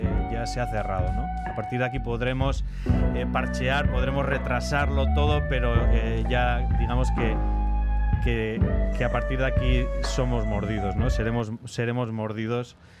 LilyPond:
<<
  \new Staff \with { instrumentName = "Lead electric guitar" } { \time 6/8 \key b \minor \tempo 4. = 42 fis''2 r4 | e''8 d''8 cis''8 e''8. fis''16 d''8 | e''8 g''8 a''8 gis''4 r8 | e''8 d''8 cis''8 e''8. fis''16 d''8 | }
  \new Staff \with { instrumentName = "Grand piano" } { \time 6/8 \key b \minor <fis cis' e' g' ais'>2. | <b, b d' a' b' c''>2. | <a e' g' b' c''>4. <gis dis' fis' bis' d''>4. | <g d' a' b' e''>2. | }
  \new Staff \with { instrumentName = "Analog synth bass" } { \clef bass \time 6/8 \key b \minor fis,,4 ais,,8 fis,,8 fis,,4 | b,,2 d,8 gis,,8 | a,,4. gis,,4 r8 | g,,2 b,,8 eis,,8 | }
  \new DrumStaff \with { instrumentName = "Drums" } \drummode { \time 6/8 <hh bd>4 <hh bd>8 <hh ss>4 <hh bd>8 | <cymc hh bd>4 <hh bd>8 <hc hh>4 <hh bd>8 | <hh bd>4 <hh bd>8 <hc hh>4 <hh bd>8 | <hh bd>4 <hh bd>8 <hc hh>4 <hh bd>8 | }
>>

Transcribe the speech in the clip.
ya se ha cerrado, ¿no? A partir de aquí podremos parchear, podremos retrasarlo todo, pero ya digamos que, que, a partir de aquí somos mordidos, ¿no? Seremos, seremos mordidos